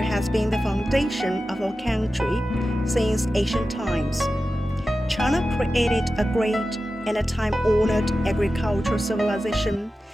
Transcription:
Already playing: B1 A3 B3 D#4 F#4 B4 A5
0.53 G#5
0.84 F#1 A3 B3 D#4
0.89 F#4 B4
1.20 F#5
1.87 B1
2.20 B4
2.50 B1 A3 B3 D#4
2.55 F#4 B4
3.50 F#1 A3 B3 D#4 C#5
3.55 F#4 B4
3.87 F#1 D#5
4.20 C#5
4.87 B1 D#5
5.17 E1 G#3 B3 D#4 G#5
5.22 E4 B4
5.87 F#5
6.17 B1 G#3 B3
6.22 E4 B4
6.53 E5
7.21 E1
7.53 B4
7.83 E1 G#3 B3 D#4
7.88 E4 B4
8.84 B1 G#3 B3 D#4 C#5
8.89 E4 B4
9.19 D#5
9.52 G#1 D#5
9.71 E2

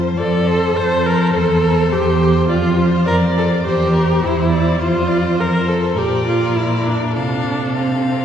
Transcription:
Already playing: F2 C5
0.17 F2 A4 D5
0.47 C5
0.75 F2 A4 C5
1.06 A#4 C5
1.33 E2 A4 C5
1.61 A#4 C5
1.90 E2 G4 C5
2.20 C5
2.49 F2 F4 D5
2.76 C5
3.05 F2 A#4 D5
3.35 A4 C5
3.64 E2 G4 C5
3.93 A#4 C5
4.22 E2 E4 C5
4.51 C5 D5
4.79 F2 F4 C5
5.08 D5
5.37 A#4 C5
5.69 A4
5.96 A#2 G4 A#4 D5
6.28 F4
6.56 E4
6.86 D4
7.15 C3 D4 A4 F5
7.75 C4 F5

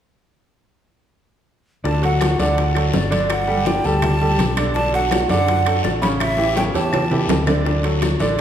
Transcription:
1.84 D2 D3 D4 D5 A5, high bongo, high conga, long guiro
2.02 F#3 F#4 A4 F#5, high conga, high timbale
2.21 high bongo, high conga, high timbale, short guiro, claves
2.39 D2 D3 D4 D5 F#5, high conga, short guiro
2.58 high bongo, high conga, high timbale, long guiro
2.75 F#3 F#4 A4, high conga, high timbale, claves
2.94 G1 D5, high bongo, low bongo, high conga, low timbale, short guiro
3.11 D3 D4 D5, high conga, high timbale, short guiro
3.30 F#5, high bongo, high conga, high timbale, long guiro, claves
3.48 G3 G4 A4, high bongo, high conga
3.65 D3 D4 D5 G5, high bongo, high conga, high timbale, short guiro
3.84 D2 G3 G4 A4 A5, high bongo, high conga, short guiro
4.02 high bongo, high conga, low conga, high timbale, long guiro, claves
4.20 G3 G4 A4, high bongo, high conga
4.38 B1, high bongo, low bongo, high conga, high timbale, short guiro
4.57 D3 D4 D5, high timbale, short guiro, claves
4.75 D3 D4 D5 A5, high bongo, high conga, long guiro
4.93 F#3 F#4 A4 F#5, high conga, high timbale
5.11 high bongo, high conga, high timbale, short guiro, claves
5.29 F#2 D3 D4 D5 F#5, high conga, short guiro
5.48 high bongo, high conga, high timbale, long guiro
5.66 F#3 F#4 A4, high conga, high timbale, claves
5.83 A1 D5, high bongo, low bongo, high conga, short guiro
6.02 C#3 C#4 C#5 B5, high conga, high timbale, short guiro
6.20 E5, high bongo, high conga, high timbale, long guiro, claves
6.37 E3 E4 G4, high bongo, high conga
6.56 C#3 C#4 C#5 G5, high bongo, high conga, high timbale, short guiro
6.74 E2 E3 E4 G4 A5, high bongo, high conga, high timbale, short guiro
6.93 high bongo, high conga, low conga, high timbale, long guiro, claves
7.10 E3 E4 G4, high bongo, high conga, low conga, low timbale
7.29 D2, high bongo, low bongo, high conga, low timbale, short guiro
7.46 D3 D4 D5, high conga, low timbale, short guiro, claves
7.65 D3 D4 D5, high bongo, high conga, long guiro
7.83 F#3 F#4 A4, high conga, high timbale
8.02 high bongo, high conga, high timbale, short guiro, claves
8.20 A1 D3 D4 D5, high conga, short guiro
8.38 long guiro

